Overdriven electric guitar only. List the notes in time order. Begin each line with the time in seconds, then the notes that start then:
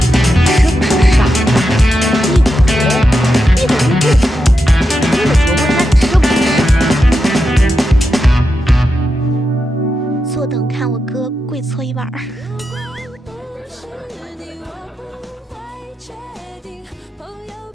0.14 G3
0.24 E3
0.36 B3
0.46 G3
1.13 B2
1.35 A3
1.48 B2
1.58 F#3
1.70 A2
1.80 A3
2.68 A3
3.03 B2
3.35 A2
3.47 F#3
3.69 D3
3.79 B2
3.91 F#3
4.01 D3
4.68 E3
4.90 D4
5.03 E3
5.13 B3
5.25 D3
5.35 D4
6.24 D4
6.58 E3
6.90 D3
7.03 B3
7.25 G3
7.35 E3
7.47 B3
7.57 G3
8.24 B2
8.68 B2